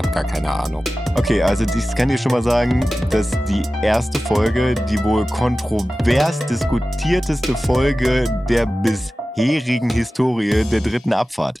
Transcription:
<<
  \new Staff \with { instrumentName = "Upright piano" } { \time 4/4 \key d \minor \tempo 4 = 146 e''8 f''8 g''4~ g''16 f''8 d''16 d''8 e''8 | e''8 f''8 g''4~ g''16 f''8 d''16 d''8 e''8 | e''8 f''8 g''4~ g''16 f''8 d''16 d''8 e''8 | e''8 f''8 g''4~ g''16 f''8 d''16 d''8 e''8 |
e''8 f''8 g''4~ g''16 f''8 d''16 d''8 e''8 | e''8 f''8 g''4~ g''16 f''8 d''16 d''8 e''8 | f''8 r4 f''8 r2 | }
  \new Staff \with { instrumentName = "808-style bass" } { \clef bass \time 4/4 \key d \minor bes,,4.~ bes,,16 a,,8. bes,,16 bes,,8. bes,,8~ | bes,,4 bes,8. bes,,8. bes,,16 bes,,8 bes,,8. | d,2 cis,16 d,16 f,16 d,8. d,8~ | d,2~ d,8 d,16 d4 f,16 |
g,,4.~ g,,16 f,,8. g,,16 g,,8. g,,8~ | g,,4 g,8. g,,16 r2 | d,16 r4 r16 d,4 r4. | }
  \new DrumStaff \with { instrumentName = "Drums" } \drummode { \time 4/4 <hh bd>8. hh16 r8 hh8 <hh sn>8 <hh bd>16 <hh bd>16 r8 <hh ss>8 | hh8. hh16 r8 <hh ss>8 hh8 bd16 <hh bd>32 hh32 <hh sn>32 hh32 bd16 <hh ss>8 | <hh bd>8. hh16 r8 hh8 <hh sn>8 <hh bd>16 <hh bd>16 r8 <hh ss>8 | hh8. hh16 r8 hh8 hh8 bd16 <hh bd>32 hh32 <hh sn>32 hh16. <hh ss>8 |
<hh bd>8. hh16 r8 hh8 <hh sn>8 <hh bd>16 <hh bd>16 r8 <hh ss>8 | hh8. hh16 r8 <hh ss>8 r4 r4 | <bd sn>4 r8 <cymc bd>8 r4 r4 | }
>>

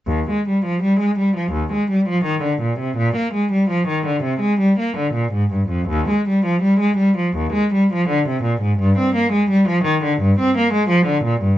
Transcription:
\new Staff \with { instrumentName = "Cello" } { \clef bass \time 4/4 \key ees \major \tempo 4 = 83 ees,16 aes16 g16 f16 g16 aes16 g16 f16 ees,16 aes16 g16 f16 ees16 d16 bes,16 c16 | bes,16 bes16 aes16 g16 f16 ees16 d16 c16 aes16 g16 bes16 d16 bes,16 aes,16 g,16 f,16 | ees,16 aes16 g16 f16 g16 aes16 g16 f16 ees,16 aes16 g16 f16 d16 c16 bes,16 aes,16 | g,16 c'16 bes16 aes16 g16 f16 ees16 d16 g,16 c'16 bes16 aes16 f16 d16 bes,16 g,16 | }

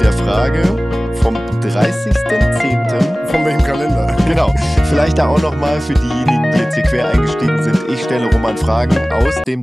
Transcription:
<<
  \new Staff \with { instrumentName = "Electric slide guitar" } { \time 4/4 \key bes \minor \tempo 4 = 101 bes'8 bes'2 r8 des''8 des''16 ees''16~ | ees''16 f''8 ees''8. f''2~ f''8~ | f''8 r2 aes''16 ees''16 des''16 ees''16 des''16 bes'16 | aes'8 bes'2 r8 des''16 bes'16 des''8 | }
  \new Staff \with { instrumentName = "Tonewheel organ" } { \time 4/4 \key bes \minor <bes des' f'>8. <bes des' ees'>8 <bes des' f'>4.~ <bes des' f'>16 r4 | <bes des' f'>8. <bes des' f'>8 <bes des' f'>4.~ <bes des' f'>16 r4 | <bes ees' ges'>8. <bes ees' ges'>8 <bes ees' ges'>4.~ <bes ees' ges'>16 r4 | <bes ees' ges'>8. <bes ees' ges'>8 <bes ees' ges'>4.~ <bes ees' ges'>16 r4 | }
  \new Staff \with { instrumentName = "Clean electric guitar" } { \time 4/4 \key bes \minor r16 <f bes des' f'>16 r4 <f bes des' f'>16 r8 <f bes des' f'>16 r8 <f bes des' f'>16 r8 <bes des' f'>16 | r16 <f bes des' f'>16 r4 <f bes des' f'>16 r8 <f bes des' f'>16 r8 <f bes des' f'>16 r8 <bes des' f'>16 | <ees bes ees' ges'>16 <ees bes ees' ges'>16 r4 <ees bes ees' ges'>16 r8 <ees bes ees' ges'>16 r8 <ees bes ees' ges'>16 r8 <bes ees' ges'>16 | r16 <ees bes ees' ges'>16 r4 <ees bes ees' ges'>16 r8 <ees bes ees' ges'>16 r8 <ees bes ees' ges'>16 r8 <bes ees' ges'>16 | }
  \new Staff \with { instrumentName = "Fingered electric bass" } { \clef bass \time 4/4 \key bes \minor bes,,8 bes,,2 bes,4. | bes,16 r16 bes,8 r4. bes,,8 bes,,16 c,16 des,16 ees,16 | ees,8 ees,2 ees4. | ees16 r16 ees8 r4. ees,4. | }
  \new DrumStaff \with { instrumentName = "Drums" } \drummode { \time 4/4 <hh bd>8 hh8 <hh sn>8 hh8 <hh bd>8 hh8 <hh sn>8 <hh bd sn>8 | <hh bd>8 hh8 <hh sn>8 hh8 <hh bd>8 <hh sn>8 <hh sn>8 <hh bd>8 | <hh bd>8 hh8 <hh sn>8 hh8 <hh bd>8 hh8 <hh sn>8 <hh bd sn>8 | <hh bd>8 hh8 <hh sn>8 hh8 <hh bd>8 hh8 <hh sn>8 <hh bd>8 | }
>>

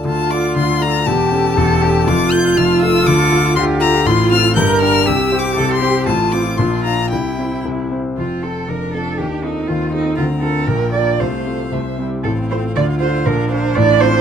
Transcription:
<<
  \new Staff \with { instrumentName = "Violin" } { \time 2/4 \key d \minor \tempo 4 = 119 a''8 d'''8 c'''8 bes''8 | a''2 | d'''8 g'''8 f'''8 e'''8 | d'''4 c'''8 bes''8 |
\key f \major c'''8 f'''8 g'''8 f'''8 | \tuplet 3/2 { e'''4 d'''8~ d'''8 c'''4 } | a''8 d'''8 c'''8 bes''8 | g''4 r4 |
f'8 a'8 bes'8 a'8 | g'8 ees'8 f'8 ees'8 | bes''4 g''4 | f''4 e''8 r8 |
f''2~ | f''2 | }
  \new Staff \with { instrumentName = "Cello" } { \time 2/4 \key d \minor f'2 | g'4 a'8 g'8 | f'2 | a'4 g'4 |
\key f \major f'4 bes'4 | g'4 a'8 g'8 | f'4 f'4 | e'4. r8 |
f'8 a'8 bes'8 a'8 | g'8 ees'8 f'8 ees'8 | f'8 a'8 bes'8 d''8 | c''4. r8 |
a'8 c''8 d''8 c''8 | bes'8 c''8 d''8 c''8 | }
  \new Staff \with { instrumentName = "Viola" } { \time 2/4 \key d \minor f'2 | g'2 | f'2~ | f'2 |
\key f \major f'4 bes'4 | g'2 | f'4 d'4 | e'4. r8 |
c'4 d'4~ | d'4 c'4~ | c'4 bes4 | a4 a8 g8 |
c'4 f'4 | d'2 | }
  \new Staff \with { instrumentName = "Grand piano" } { \time 2/4 \key d \minor <d, d>8 <f' a' d''>8 <d, d>8 <f' a' d''>8 | <e,, e,>8 <cis' g' a'>8 <e,, e,>8 <cis' g' a'>8 | <f,, f,>8 <a f' a'>8 <f,, f,>8 <a f' a'>8 | <d, d>8 <a f' a'>8 <d, d>8 <a f' a'>8 |
\key f \major <a,, a,>8 <c' f' a'>8 <g,, g,>8 <d' g' bes'>8 | <c, c>8 <c' g' c''>8 <c, c>8 <c' g' c''>8 | <a,, a,>8 <c' f' c''>8 <bes,, bes,>8 <d' f' f''>8 | <c, c>8 <c' e' c''>8 <c, c>8 <c' e' c''>8 |
<f,, f,>8 <c' f' a'>8 <f,, f,>8 <c' f' a'>8 | <ees, ees>8 <c' f' a'>8 <ees, ees>8 <c' f' a'>8 | <d, d>8 <d' f' bes'>8 <bes,, bes,>8 <d' f' bes'>8 | <c, c>8 <c' f' a'>8 <c, c>8 <c' e' g'>8 |
<a,, a,>8 <c' f' a'>8 <d, d>8 <d' f' a'>8 | <bes,, bes,>8 <d' f' bes'>8 <a,, a,>8 <c' f'>8 | }
>>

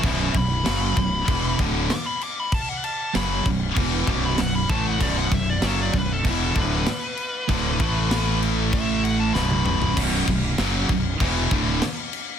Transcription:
<<
  \new Staff \with { instrumentName = "Lead electric guitar" } { \time 4/4 \key b \minor \tempo 4 = 97 <b' e''>8 b''2 r8 d'''16 b''16 d'''16 b''16 | a''16 fis''16 a''8 b''8 r4 d'''16 b''16 fis''16 b''16 a''16 fis''16 | d''16 fis''16 e''16 d''16 a'16 d''16 b'16 a'16 e'16 a'16 b'4.~ | b'4. r8 e''8 fis''16 a''16 b''8 b''8 |
r1 | }
  \new Staff \with { instrumentName = "Distorted electric guitar" } { \clef bass \time 4/4 \key b \minor <b,, fis, b,>8 <b,, fis,>8 <fis, cis fis>8 <b,, fis,>8 <e, b, e>8 <d, a, d>8 r4 | r4 <fis, cis fis>8 <b,, fis,>8 <e, b, e>8 <b,, fis, b,>8 <b,, fis,>8 <a, e a>8 | <b,, fis, b,>8 <b,, fis,>8 <fis, cis fis>8 <b,, fis,>8 <e, b, e>8 <d, a, d>8 r4 | <d, a, d>8 <a, e a>2~ <a, e a>8 <b,, fis, b,>4 |
<b,, fis, b,>8 <b,, fis,>8 <fis, cis fis>8 <b,, fis,>8 <e, b, e>8 <d, a, d>8 r4 | }
  \new Staff \with { instrumentName = "Distorted electric guitar" } { \clef bass \time 4/4 \key b \minor <b,, fis, b,>8 <b,, fis,>8 <fis, cis fis>8 <b,, fis,>8 <e, b, e>8 <d, a, d>8 r4 | r4 <fis, cis fis>8 <b,, fis,>8 <e, b, e>8 <b,, fis, b,>8 <b,, fis,>8 <a, e a>8 | <b,, fis, b,>8 <b,, fis,>8 <fis, cis fis>8 <b,, fis,>8 <e, b, e>8 <d, a, d>8 r4 | <d, a, d>8 <a, e a>2~ <a, e a>8 <b,, fis, b,>4 |
<b,, fis, b,>8 <b,, fis,>8 <fis, cis fis>8 <b,, fis,>8 <e, b, e>8 <d, a, d>8 r4 | }
  \new Staff \with { instrumentName = "Fingered electric bass" } { \clef bass \time 4/4 \key b \minor b,,,8 b,,,8 fis,,8 b,,,8 e,,8 d,,8 r4 | r4 fis,,8 b,,,8 e,,8 b,,,8 b,,,8 a,,8 | b,,,8 b,,,8 fis,,8 b,,,8 e,,8 d,,8 r4 | d,,8 a,,2~ a,,8 b,,,4 |
b,,,8 b,,,8 fis,,8 b,,,8 e,,8 d,,8 r4 | }
  \new DrumStaff \with { instrumentName = "Drums" } \drummode { \time 4/4 <cymc bd>8 <cymc bd>8 <cymc sn>8 <cymc bd>8 <cymc bd>8 <cymc bd>8 <cymc sn>8 cymc8 | <cymc bd>8 cymc8 <cymc sn>8 <cymc bd>8 <cymc bd>8 <cymc bd>8 <cymc sn>8 <cymc bd>8 | <cymc bd>8 <cymc bd>8 <cymc sn>8 <cymc bd>8 <cymc bd>8 <cymc bd>8 <cymc sn>8 cymc8 | <cymc bd>8 <cymc bd>8 <cymc sn>8 cymc8 <cymc bd>8 cymc8 sn16 tommh16 toml16 tomfh16 |
<cymc bd>8 <cymc bd>8 <cymc sn>8 <cymc bd>8 <cymc bd>8 <cymc bd>8 <cymc sn>8 cymc8 | }
>>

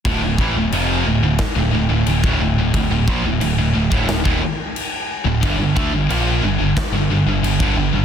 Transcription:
<<
  \new Staff \with { instrumentName = "Distorted electric guitar" } { \clef bass \time 4/4 \key d \minor \tempo 4 = 90 <d, a,>16 <d, a,>16 <a, e>16 <d, a,>16 <f, c f>8 <d, a,>16 <d, a,>16 r16 <d, a,>16 <d, a,>16 <d, a,>16 <d, a,>16 <d, a,>16 <d, a,>16 <d, a,>16 | <d, a,>16 <d, a,>16 <bes, f>16 <d, a,>16 <d, a,>16 <d, a,>16 <d, a,>16 <d, a,>16 <d, a,>16 <ees, bes,>16 r4 r16 <d, a,>16 | <g, d>16 <g, d>16 <d a>16 <g, d>16 <bes, f bes>8 <g, d>16 <g, d>16 r16 <g, d>16 <g, d>16 <g, d>16 <g, d>16 <g, d>16 <g, d>16 <g, d>16 | }
  \new Staff \with { instrumentName = "Distorted electric guitar" } { \clef bass \time 4/4 \key d \minor <d, a,>16 <d, a,>16 <a, e>16 <d, a,>16 <f, c f>8 <d, a,>16 <d, a,>16 r16 <d, a,>16 <d, a,>16 <d, a,>16 <d, a,>16 <d, a,>16 <d, a,>16 <d, a,>16 | <d, a,>16 <d, a,>16 <bes, f>16 <d, a,>16 <d, a,>16 <d, a,>16 <d, a,>16 <d, a,>16 <d, a,>16 <ees, bes,>16 r4 r16 <d, a,>16 | <g, d>16 <g, d>16 <d a>16 <g, d>16 <bes, f bes>8 <g, d>16 <g, d>16 r16 <g, d>16 <g, d>16 <g, d>16 <g, d>16 <g, d>16 <g, d>16 <g, d>16 | }
  \new Staff \with { instrumentName = "Picked electric bass" } { \clef bass \time 4/4 \key d \minor d,,16 d,,16 a,,16 d,,16 f,,8 d,,16 d,,16 r16 d,,16 d,,16 d,,16 d,,16 d,,16 d,,16 d,,16 | d,,16 d,,16 bes,,16 d,,16 d,,16 d,,16 d,,16 d,,16 d,,16 ees,,16 r4 r16 d,,16 | g,,16 g,,16 d,16 g,,16 bes,,8 g,,16 g,,16 r16 g,,16 g,,16 g,,16 g,,16 g,,16 g,,16 g,,16 | }
  \new DrumStaff \with { instrumentName = "Drums" } \drummode { \time 4/4 <cymc bd>8 bd8 cymc4 <cymc bd sn>4 cymc16 bd8. | <cymc bd>8 bd8 cymc8. bd16 <cymc sn>16 bd8. cymc4 | <cymc bd>8 bd8 cymc4 <cymc bd sn>4 cymc16 bd8. | }
>>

